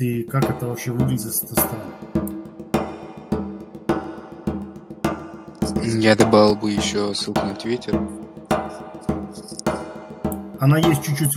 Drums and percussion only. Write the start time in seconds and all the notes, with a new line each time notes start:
0.13 high conga
0.28 high conga
0.42 high conga
0.57 high conga
0.71 high conga
0.86 high conga
1.00 high conga
1.28 high conga
1.43 high conga
1.57 high conga
1.73 high conga
1.88 high conga
2.02 high conga
2.15 high conga
2.31 high conga
2.45 high conga
2.60 high conga
2.74 high conga
2.89 high conga
3.03 high conga
3.17 high conga
3.32 high conga
3.60 high conga
3.75 high conga
3.89 high conga
4.04 high conga
4.18 high conga
4.32 high conga
4.47 high conga
4.62 high conga
4.76 high conga
4.90 high conga
5.04 high conga
5.19 high conga
5.34 high conga
5.48 high conga
5.62 high conga
5.76 high conga
5.91 high conga
6.07 high conga
6.20 high conga
6.34 high conga
6.49 high conga
6.63 high conga
6.77 high conga
6.92 high conga
7.07 high conga
7.21 high conga
7.36 high conga
7.50 high conga
7.64 high conga
7.79 high conga
7.93 high conga
8.23 high conga
8.37 high conga
8.51 high conga
8.66 high conga
8.80 high conga
8.94 high conga
9.09 high conga
9.23 high conga
9.37 high conga
9.52 high conga
9.66 high conga
9.81 high conga
9.95 high conga
10.10 high conga
10.25 high conga
10.54 high conga
10.68 high conga
10.83 high conga
10.98 high conga
11.12 high conga
11.26 high conga